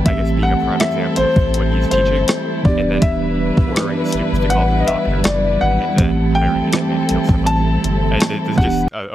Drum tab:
HH |x---x-x-x-x-x---|x---x-x-x-x-x---|x---x-x-x-x-x---|
SD |----r-------r---|----r-------r---|----r-------r---|
BD |o------o------o-|o--o------------|o------o------o-|